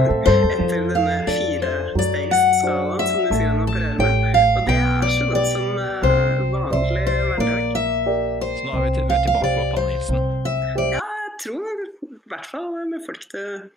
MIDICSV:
0, 0, Header, 1, 5, 480
1, 0, Start_track
1, 0, Key_signature, -1, "major"
1, 0, Tempo, 677201
1, 427, Time_signature, 4, 2, 24, 8
1, 7793, End_track
2, 0, Start_track
2, 0, Title_t, "Steel-string acoustic guitar"
2, 0, Program_c, 0, 25
2, 0, Note_on_c, 0, 76, 73
2, 0, Note_on_c, 0, 77, 66
2, 159, Note_off_c, 0, 76, 0
2, 166, Note_off_c, 0, 77, 0
2, 181, Note_on_c, 0, 72, 79
2, 636, Note_off_c, 0, 72, 0
2, 674, Note_on_c, 0, 77, 59
2, 894, Note_off_c, 0, 77, 0
2, 901, Note_on_c, 0, 74, 57
2, 1128, Note_off_c, 0, 74, 0
2, 1148, Note_on_c, 0, 72, 56
2, 1372, Note_off_c, 0, 72, 0
2, 1408, Note_on_c, 0, 74, 70
2, 1622, Note_off_c, 0, 74, 0
2, 1639, Note_on_c, 0, 78, 61
2, 2117, Note_off_c, 0, 78, 0
2, 2120, Note_on_c, 0, 76, 76
2, 2566, Note_off_c, 0, 76, 0
2, 2603, Note_on_c, 0, 81, 66
2, 2831, Note_off_c, 0, 81, 0
2, 2834, Note_on_c, 0, 79, 67
2, 3074, Note_off_c, 0, 79, 0
2, 3077, Note_on_c, 0, 77, 68
2, 3296, Note_off_c, 0, 77, 0
2, 3322, Note_on_c, 0, 79, 68
2, 3556, Note_off_c, 0, 79, 0
2, 3559, Note_on_c, 0, 74, 68
2, 3778, Note_off_c, 0, 74, 0
2, 3792, Note_on_c, 0, 74, 74
2, 4274, Note_off_c, 0, 74, 0
2, 4277, Note_on_c, 0, 72, 61
2, 4759, Note_off_c, 0, 72, 0
2, 4767, Note_on_c, 0, 72, 66
2, 4999, Note_off_c, 0, 72, 0
2, 5008, Note_on_c, 0, 72, 58
2, 5222, Note_off_c, 0, 72, 0
2, 5246, Note_on_c, 0, 74, 71
2, 5484, Note_off_c, 0, 74, 0
2, 5493, Note_on_c, 0, 76, 64
2, 5961, Note_off_c, 0, 76, 0
2, 5964, Note_on_c, 0, 72, 70
2, 6444, Note_off_c, 0, 72, 0
2, 6447, Note_on_c, 0, 77, 62
2, 6550, Note_off_c, 0, 77, 0
2, 6573, Note_on_c, 0, 77, 71
2, 6684, Note_off_c, 0, 77, 0
2, 6688, Note_on_c, 0, 74, 64
2, 6902, Note_off_c, 0, 74, 0
2, 6921, Note_on_c, 0, 72, 61
2, 7409, Note_off_c, 0, 72, 0
2, 7409, Note_on_c, 0, 76, 62
2, 7637, Note_off_c, 0, 76, 0
2, 7640, Note_on_c, 0, 74, 67
2, 7793, Note_off_c, 0, 74, 0
2, 7793, End_track
3, 0, Start_track
3, 0, Title_t, "Grand piano"
3, 0, Program_c, 1, 0
3, 0, Control_c, 1, 64, 127
3, 0, Note_on_c, 1, 53, 67
3, 0, Note_on_c, 1, 60, 50
3, 0, Note_on_c, 1, 69, 48
3, 0, Note_on_c, 1, 72, 52
3, 62, Note_off_c, 1, 69, 0
3, 62, Note_on_c, 1, 69, 53
3, 177, Note_off_c, 1, 72, 0
3, 188, Note_on_c, 1, 72, 45
3, 287, Note_off_c, 1, 69, 0
3, 298, Note_on_c, 1, 69, 46
3, 398, Note_off_c, 1, 53, 0
3, 413, Note_off_c, 1, 60, 0
3, 414, Note_on_c, 1, 53, 48
3, 419, Note_off_c, 1, 69, 0
3, 421, Note_off_c, 1, 72, 0
3, 437, Control_c, 1, 64, 0
3, 561, Control_c, 1, 64, 127
3, 901, Note_on_c, 1, 62, 31
3, 904, Note_on_c, 1, 69, 38
3, 910, Note_on_c, 1, 65, 33
3, 1353, Note_off_c, 1, 53, 0
3, 1370, Note_off_c, 1, 62, 0
3, 1372, Note_off_c, 1, 69, 0
3, 1375, Note_off_c, 1, 65, 0
3, 1383, Note_on_c, 1, 54, 46
3, 1398, Control_c, 1, 64, 0
3, 1542, Control_c, 1, 64, 127
3, 1862, Note_on_c, 1, 62, 34
3, 1866, Note_on_c, 1, 66, 29
3, 1868, Note_on_c, 1, 72, 40
3, 2318, Note_off_c, 1, 54, 0
3, 2331, Note_off_c, 1, 62, 0
3, 2333, Note_off_c, 1, 66, 0
3, 2334, Note_off_c, 1, 72, 0
3, 2346, Note_on_c, 1, 57, 51
3, 2358, Control_c, 1, 64, 0
3, 2499, Control_c, 1, 64, 127
3, 2830, Note_on_c, 1, 67, 35
3, 2833, Note_on_c, 1, 69, 30
3, 2834, Note_on_c, 1, 73, 44
3, 3279, Note_off_c, 1, 57, 0
3, 3295, Note_off_c, 1, 67, 0
3, 3297, Note_off_c, 1, 69, 0
3, 3297, Note_off_c, 1, 73, 0
3, 3306, Note_on_c, 1, 59, 52
3, 3319, Control_c, 1, 64, 0
3, 3443, Control_c, 1, 64, 127
3, 3778, Note_on_c, 1, 67, 41
3, 3781, Note_on_c, 1, 71, 34
3, 3781, Note_on_c, 1, 74, 42
3, 4239, Note_off_c, 1, 59, 0
3, 4249, Note_off_c, 1, 67, 0
3, 4250, Note_off_c, 1, 71, 0
3, 4251, Note_off_c, 1, 74, 0
3, 4266, Note_on_c, 1, 60, 52
3, 4279, Control_c, 1, 64, 0
3, 4421, Control_c, 1, 64, 127
3, 4752, Note_on_c, 1, 72, 38
3, 4756, Note_on_c, 1, 74, 31
3, 4760, Note_on_c, 1, 76, 43
3, 5198, Note_off_c, 1, 60, 0
3, 5216, Note_off_c, 1, 72, 0
3, 5218, Note_off_c, 1, 74, 0
3, 5220, Note_off_c, 1, 76, 0
3, 5226, Note_on_c, 1, 58, 51
3, 5237, Control_c, 1, 64, 0
3, 5349, Control_c, 1, 64, 127
3, 5715, Note_on_c, 1, 67, 39
3, 5717, Note_on_c, 1, 74, 37
3, 5719, Note_on_c, 1, 70, 34
3, 6159, Note_off_c, 1, 58, 0
3, 6177, Note_off_c, 1, 67, 0
3, 6178, Note_off_c, 1, 74, 0
3, 6179, Note_off_c, 1, 70, 0
3, 6192, Note_on_c, 1, 60, 51
3, 6196, Control_c, 1, 64, 0
3, 6309, Control_c, 1, 64, 127
3, 6672, Note_on_c, 1, 72, 33
3, 6673, Note_on_c, 1, 67, 36
3, 6675, Note_on_c, 1, 77, 40
3, 7122, Note_off_c, 1, 60, 0
3, 7136, Note_off_c, 1, 72, 0
3, 7137, Note_off_c, 1, 67, 0
3, 7138, Note_off_c, 1, 77, 0
3, 7153, Note_on_c, 1, 60, 44
3, 7158, Control_c, 1, 64, 0
3, 7273, Control_c, 1, 64, 127
3, 7622, Note_on_c, 1, 67, 35
3, 7626, Note_on_c, 1, 72, 31
3, 7626, Note_on_c, 1, 76, 37
3, 7793, Note_off_c, 1, 60, 0
3, 7793, Note_off_c, 1, 67, 0
3, 7793, Note_off_c, 1, 72, 0
3, 7793, Note_off_c, 1, 76, 0
3, 7793, End_track
4, 0, Start_track
4, 0, Title_t, "Harp"
4, 0, Program_c, 2, 46
4, 0, Note_on_c, 2, 60, 54
4, 0, Note_on_c, 2, 69, 57
4, 189, Note_off_c, 2, 69, 0
4, 191, Note_on_c, 2, 69, 54
4, 1117, Note_off_c, 2, 60, 0
4, 1748, Note_off_c, 2, 69, 0
4, 7793, End_track
5, 0, Start_track
5, 0, Title_t, "Upright bass"
5, 0, Program_c, 3, 32
5, 73, Note_on_c, 3, 45, 65
5, 179, Note_off_c, 3, 45, 0
5, 193, Note_on_c, 3, 43, 73
5, 298, Note_off_c, 3, 43, 0
5, 310, Note_on_c, 3, 41, 69
5, 417, Note_off_c, 3, 41, 0
5, 425, Note_on_c, 3, 41, 58
5, 841, Note_off_c, 3, 41, 0
5, 902, Note_on_c, 3, 41, 59
5, 1319, Note_off_c, 3, 41, 0
5, 1383, Note_on_c, 3, 42, 61
5, 2215, Note_off_c, 3, 42, 0
5, 2342, Note_on_c, 3, 33, 61
5, 2759, Note_off_c, 3, 33, 0
5, 2824, Note_on_c, 3, 33, 72
5, 3241, Note_off_c, 3, 33, 0
5, 3309, Note_on_c, 3, 35, 70
5, 4138, Note_off_c, 3, 35, 0
5, 4269, Note_on_c, 3, 36, 72
5, 4683, Note_off_c, 3, 36, 0
5, 4753, Note_on_c, 3, 36, 67
5, 5165, Note_off_c, 3, 36, 0
5, 5232, Note_on_c, 3, 34, 63
5, 6059, Note_off_c, 3, 34, 0
5, 6188, Note_on_c, 3, 36, 65
5, 6603, Note_off_c, 3, 36, 0
5, 6667, Note_on_c, 3, 36, 59
5, 7082, Note_off_c, 3, 36, 0
5, 7148, Note_on_c, 3, 36, 59
5, 7793, Note_off_c, 3, 36, 0
5, 7793, End_track
0, 0, End_of_file